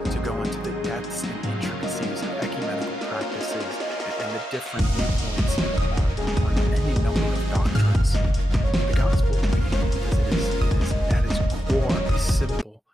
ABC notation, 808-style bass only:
X:1
M:4/4
L:1/16
Q:1/4=152
K:Gblyd
V:1 name="808-style bass" clef=bass
A,,,12- A,,,2 A,,2 | G,,,8 G,,,8 | F,,,4 F,,,4 F,,,2 F,,,2 z4 | E,,,8- E,,,2 E,,,6 |
A,,,12- A,,,2 A,,2 | G,,,8- G,,,2 G,,,6 | F,,,8- F,,,3 F,,, F,,,4 | E,,,8- E,,,2 E,,,6 |]